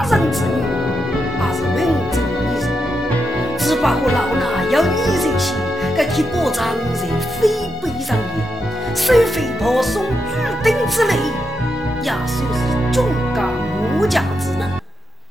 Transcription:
Already playing: viola section A#4, violin section C#5
0.03 timpani F#2
0.11 double bass section F#1, cello section F#2, trombone section F#3 C#4, trumpet section A3, viola section C#4 A4, violin section A4 F#5, french horn section A4, oboe C#5, clarinet C#5, tam-tam
0.36 double bass section F#1, cello section F#2, viola section C#4 F#4
0.62 double bass section F#1, cello section F#2, viola section C#4, violin section G#4, french horn section G#4, oboe B4, clarinet B4
0.87 double bass section F#1, cello section F#2, viola section C#4 F#4
1.11 double bass section F#1, cello section F#2, trombone section C#3 F#3, viola section C#4 A4, french horn section F#4, violin section F#4, trumpet section A4, oboe A4, clarinet A4
1.38 double bass section F#1, cello section F#2, viola section C#4 F#4
1.62 double bass section F#1, cello section F#2, viola section C#4, violin section B4, oboe D5, clarinet D5
1.87 double bass section F#1, cello section F#2, viola section C#4 F#4
1.99 violin section A4, oboe C#5, clarinet C#5
2.11 double bass section B1, cello section B2, trombone section F#3 D4, french horn section D4, viola section D4 B4, violin section F#4, oboe B4, trumpet section B4, clarinet B4
2.37 double bass section B1, cello section B2, viola section D4 F#4
2.60 double bass section B1, cello section B2, trombone section F#3 D4, viola section D4, violin section B4, trumpet section B4, oboe D5, clarinet D5
2.85 double bass section B1, cello section B2, viola section D4 F#4
3.09 double bass section B1, cello section B2, viola section D4 B4, french horn section E4, violin section A4, oboe C#5, clarinet C#5
3.34 double bass section B1, cello section B2, viola section D4 F#4
3.59 double bass section B1, cello section B2, trombone section F#3 D4, french horn section D4, viola section D4, violin section F#4, oboe B4, trumpet section B4, clarinet B4
3.83 double bass section B1, cello section B2, viola section D4 F#4
3.95 violin section G#4, oboe B4, clarinet B4
4.07 double bass section F#1, cello section F#2, trombone section F#3 C#4, french horn section C#4, viola section C#4 A4, trumpet section A4, violin section C#5 F#5, oboe F#5, clarinet F#5
4.32 double bass section F#1, cello section F#2, viola section C#4 F#4, violin section A4, oboe C#5, clarinet C#5
4.57 double bass section F#1, cello section F#2, viola section C#4, french horn section A4
4.81 double bass section F#1, cello section F#2, viola section C#4 F#4
5.06 double bass section F#1, cello section F#2, viola section C#4 A4, french horn section F#4, violin section B4, oboe D5, clarinet D5
5.31 double bass section F#1, cello section F#2, viola section C#4 F#4, violin section A4, clarinet C#5, oboe C#5
5.56 double bass section F#1, cello section F#2, viola section C#4, french horn section A4
5.81 double bass section F#1, cello section F#2, viola section C#4 F#4
6.07 double bass section E1, cello section E2, trombone section F#3 B3, violin section E4, viola section E4 G#4, trumpet section G#4, oboe G#4, clarinet G#4, french horn section B4
6.32 double bass section E1, cello section E2, viola section E4 F#4
6.59 double bass section E1, cello section E2, viola section E4
6.84 double bass section E1, cello section E2, viola section E4 F#4
7.09 double bass section E1, cello section E2, viola section E4 G#4
7.35 double bass section E1, cello section E2, viola section E4 F#4
7.60 double bass section E1, cello section E2, viola section E4
7.86 double bass section E1, cello section E2, viola section E4 F#4
8.11 double bass section A1, cello section A2, trombone section E3 A3, trumpet section A3, french horn section E4, viola section E4 A4, violin section A4, oboe C#5, clarinet C#5
8.37 double bass section A1, cello section A2, viola section E4
8.61 double bass section A1, cello section A2, viola section C#4 E4, french horn section F#4, violin section G#4, oboe B4, clarinet B4
8.86 double bass section A1, cello section A2, viola section E4
9.10 double bass section A1, cello section A2, violin section E4 E5, viola section E4 A4, oboe A4, clarinet A4
9.35 double bass section A1, cello section A2, viola section E4
9.60 double bass section A1, cello section A2, viola section C#4 E4, french horn section E4, violin section B4, oboe D5, clarinet D5
9.86 double bass section A1, cello section A2, viola section E4
9.98 violin section A4, oboe C#5, clarinet C#5
10.10 double bass section B1, cello section B2, trombone section D#3 B3, viola section D#4 G#4, violin section G#4 B5, oboe B4, clarinet B4, french horn section B4, trumpet section G#5
10.35 double bass section B1, cello section B2, viola section D#4
10.60 double bass section B1, cello section B2, viola section B3 D#4, violin section B4, oboe D5, clarinet D5
10.85 double bass section B1, cello section B2, viola section D#4
11.09 double bass section B1, cello section B2, viola section D#4 G#4, violin section A4, oboe C#5, clarinet C#5
11.34 double bass section B1, cello section B2, viola section D#4
11.58 double bass section B1, cello section B2, viola section B3 D#4, french horn section D#4, violin section G#4, oboe B4, clarinet B4
11.83 double bass section B1, cello section B2, viola section D#4
11.95 violin section G#4, oboe B4, clarinet B4
12.06 double bass section B1, cello section B2, viola section D#4 F#4, trumpet section F#4, french horn section F#4, violin section B4 B5, oboe D#5, clarinet D#5
12.56 french horn section F#4, violin section A4, oboe C#5, clarinet C#5
13.05 viola section D#4 F#4, violin section F#4 B5, french horn section F#4, oboe B4, clarinet B4
13.57 double bass section G#1, cello section G#2, french horn section D#4
13.81 violin section E4, oboe G#4, clarinet G#4
14.08 double bass section F#1, cello section F#2, timpani F#2, trombone section C#3 A3, violin section C#4 A5, french horn section C#4, viola section C#4 F#4, oboe F#4, clarinet F#4
14.60 flute C#6

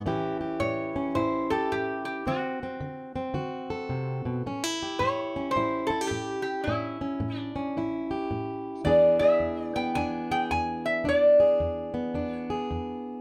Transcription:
0.06 steel-string acoustic guitar A2 E3 C#4 E4 G4
0.41 steel-string acoustic guitar G4
0.60 steel-string acoustic guitar A2, resonator guitar played with a steel bar C#5
0.96 steel-string acoustic guitar C#4
1.15 steel-string acoustic guitar A2 E4, resonator guitar played with a steel bar C5
1.50 steel-string acoustic guitar G4, resonator guitar played with a steel bar A4
1.72 steel-string acoustic guitar A2, resonator guitar played with a steel bar G4
2.05 resonator guitar played with a steel bar G4
2.27 steel-string acoustic guitar D3 C4, resonator guitar played with a steel bar F#4
2.63 steel-string acoustic guitar C4
2.81 steel-string acoustic guitar D3
3.16 steel-string acoustic guitar C4
3.34 steel-string acoustic guitar D3 F#4
3.70 steel-string acoustic guitar A4
3.89 steel-string acoustic guitar C3
4.25 steel-string acoustic guitar B2
4.46 steel-string acoustic guitar A2 C#4
4.64 steel-string acoustic guitar E4
4.83 steel-string acoustic guitar G4
4.99 steel-string acoustic guitar A2, resonator guitar played with a steel bar C#5
5.36 steel-string acoustic guitar C#4
5.51 resonator guitar played with a steel bar C5
5.56 steel-string acoustic guitar A2 E4
5.87 steel-string acoustic guitar E4, resonator guitar played with a steel bar A4
6.01 steel-string acoustic guitar G4
6.07 steel-string acoustic guitar A2, resonator guitar played with a steel bar G4
6.42 resonator guitar played with a steel bar G4
6.64 steel-string acoustic guitar A2, resonator guitar played with a steel bar E4
6.68 steel-string acoustic guitar C#4
7.01 steel-string acoustic guitar C#4
7.20 steel-string acoustic guitar A2
7.38 resonator guitar played with a steel bar D4
7.56 steel-string acoustic guitar C#4
7.77 steel-string acoustic guitar A2 E4
8.11 steel-string acoustic guitar G4
8.31 steel-string acoustic guitar A2
8.84 steel-string acoustic guitar E2 E3 B3 D4 G#4, resonator guitar played with a steel bar D5
9.19 steel-string acoustic guitar G#4, resonator guitar played with a steel bar E5
9.40 steel-string acoustic guitar E2
9.64 resonator guitar played with a steel bar D5
9.76 steel-string acoustic guitar B3, resonator guitar played with a steel bar G5
9.95 steel-string acoustic guitar E2 D4, resonator guitar played with a steel bar G#5
10.31 steel-string acoustic guitar G#4, resonator guitar played with a steel bar G5
10.51 steel-string acoustic guitar E2, resonator guitar played with a steel bar G#5
10.86 resonator guitar played with a steel bar E5
11.04 steel-string acoustic guitar E2 D4
11.09 resonator guitar played with a steel bar D5
11.40 steel-string acoustic guitar G#4
11.60 steel-string acoustic guitar E2
11.94 steel-string acoustic guitar B3
12.14 steel-string acoustic guitar E2 D4
12.33 resonator guitar played with a steel bar C#5
12.50 steel-string acoustic guitar G#4
12.71 steel-string acoustic guitar E2

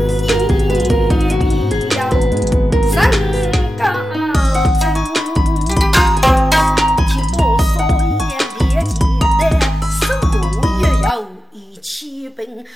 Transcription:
Already playing: 808-style bass G#1, grand piano G#2 B2 G#3 B3
0.09 steel-string acoustic guitar B4, open hi-hat
0.19 closed hi-hat
0.29 grand piano G#2, steel-string acoustic guitar A#4, snare, clap, closed hi-hat
0.40 closed hi-hat
0.49 808-style bass G#1, grand piano B2, steel-string acoustic guitar G#4, kick, closed hi-hat
0.59 closed hi-hat
0.69 grand piano G#3, steel-string acoustic guitar B4, closed hi-hat
0.75 closed hi-hat
0.80 808-style bass B1, closed hi-hat
0.85 closed hi-hat
0.90 808-style bass G#1, grand piano B3, steel-string acoustic guitar A#4, kick, closed hi-hat
1.10 808-style bass G#1, grand piano G#2, steel-string acoustic guitar D#4, kick, closed hi-hat
1.21 closed hi-hat
1.30 grand piano B2, steel-string acoustic guitar F#4, closed hi-hat
1.41 808-style bass G#1, kick, closed hi-hat
1.50 grand piano G#2, closed hi-hat
1.61 808-style bass G#2
1.71 808-style bass G#1, steel-string acoustic guitar G#4, closed hi-hat
1.81 closed hi-hat
1.91 grand piano G#2, steel-string acoustic guitar B4, snare, clap, closed hi-hat
2.02 closed hi-hat
2.11 808-style bass G#1, grand piano B2, steel-string acoustic guitar B4, kick, closed hi-hat
2.21 closed hi-hat
2.32 808-style bass G#2, grand piano G#3, closed hi-hat
2.37 closed hi-hat
2.42 808-style bass G#1, closed hi-hat
2.47 closed hi-hat
2.52 808-style bass G#1, grand piano B3, kick, closed hi-hat
2.72 808-style bass G#1, grand piano G#2, steel-string acoustic guitar A#4, kick, closed hi-hat
2.83 closed hi-hat
2.92 grand piano B2, steel-string acoustic guitar G#4, closed hi-hat
3.03 808-style bass G#1, kick, closed hi-hat
3.13 grand piano G#2, snare, clap, closed hi-hat
3.33 steel-string acoustic guitar B4, open hi-hat
3.43 closed hi-hat
3.53 steel-string acoustic guitar G#4, kick, snare
3.84 steel-string acoustic guitar G#4
3.94 steel-string acoustic guitar B4
4.14 steel-string acoustic guitar D#4
4.35 808-style bass G#1, steel-string acoustic guitar D#5, synth bell D#6, kick, closed hi-hat, crash
4.45 closed hi-hat
4.54 steel-string acoustic guitar F#5, closed hi-hat
4.65 808-style bass G#1, kick, closed hi-hat
4.75 closed hi-hat
4.95 steel-string acoustic guitar G#5, synth bell C#6, closed hi-hat
5.05 closed hi-hat
5.16 steel-string acoustic guitar B5, snare, clap, closed hi-hat
5.26 closed hi-hat
5.35 808-style bass G#1, steel-string acoustic guitar B5, kick, closed hi-hat
5.46 closed hi-hat
5.56 closed hi-hat
5.61 closed hi-hat
5.66 808-style bass B1, closed hi-hat
5.71 closed hi-hat
5.76 808-style bass G#1, synth bell B5, kick, closed hi-hat
5.97 808-style bass G#1, steel-string acoustic guitar A#5, synth bell D#6, kick, closed hi-hat
6.07 closed hi-hat
6.17 steel-string acoustic guitar G#5, closed hi-hat
6.27 808-style bass G#1, kick, closed hi-hat
6.37 closed hi-hat
6.58 steel-string acoustic guitar B5, synth bell C#6, open hi-hat
6.68 closed hi-hat
6.78 steel-string acoustic guitar A#5, snare, clap, closed hi-hat
6.88 closed hi-hat
6.98 808-style bass G#1, steel-string acoustic guitar G#5, synth bell B5, kick, closed hi-hat
7.08 closed hi-hat
7.18 steel-string acoustic guitar B5, closed hi-hat
7.23 closed hi-hat
7.28 808-style bass B1, closed hi-hat
7.34 closed hi-hat
7.39 808-style bass G#1, steel-string acoustic guitar A#5, kick, closed hi-hat
7.59 808-style bass G#1, steel-string acoustic guitar D#5, synth bell D#6, kick, closed hi-hat
7.69 closed hi-hat
7.79 steel-string acoustic guitar F#5, closed hi-hat
7.89 808-style bass G#1, kick, closed hi-hat
7.99 closed hi-hat
8.10 808-style bass G#2
8.20 808-style bass G#1, steel-string acoustic guitar G#5, synth bell C#6, closed hi-hat
8.30 closed hi-hat
8.40 steel-string acoustic guitar B5, snare, clap, closed hi-hat
8.50 closed hi-hat
8.60 808-style bass G#1, steel-string acoustic guitar B5, kick, closed hi-hat
8.70 closed hi-hat
8.81 808-style bass G#2, closed hi-hat
8.86 closed hi-hat
8.91 808-style bass G#1, closed hi-hat
8.96 closed hi-hat
9.01 808-style bass G#1, synth bell B5, kick, closed hi-hat
9.21 808-style bass G#1, steel-string acoustic guitar A#5, synth bell D#6, kick, closed hi-hat
9.31 closed hi-hat
9.41 steel-string acoustic guitar G#5, closed hi-hat
9.51 808-style bass G#1, kick, closed hi-hat
9.61 snare, clap, closed hi-hat
9.82 steel-string acoustic guitar B5, synth bell E6, open hi-hat
9.92 closed hi-hat
10.02 steel-string acoustic guitar G#5, synth bell D#6, snare, clap, closed hi-hat
10.12 closed hi-hat
10.22 808-style bass G#1, synth bell C#6, kick, closed hi-hat
10.32 steel-string acoustic guitar G#5, closed hi-hat
10.42 steel-string acoustic guitar B5, closed hi-hat
10.53 closed hi-hat
10.63 808-style bass B1, steel-string acoustic guitar D#5, synth bell B5, kick, closed hi-hat
10.83 808-style bass G#1, steel-string acoustic guitar D#5, synth bell D#6, kick, closed hi-hat
10.94 closed hi-hat
11.03 steel-string acoustic guitar F#5, closed hi-hat

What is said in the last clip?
义必有人家真。铁把少爷列前的，手握也要一起兵。